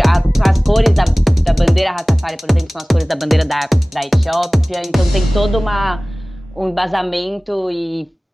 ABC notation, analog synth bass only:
X:1
M:4/4
L:1/16
Q:1/4=147
K:none
V:1 name="Analog synth bass" clef=bass
z E,,, F,,, E,,, z E,,, E,,, E,,, z E,,, E,,, E,,, z E,,, E,,, E,,, | z16 | z16 | z16 |
z16 |]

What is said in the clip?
as cores da, da bandeira Rastafari, por exemplo, são as cores da bandeira da, da Etiópia, então tem todo uma, um embasamento e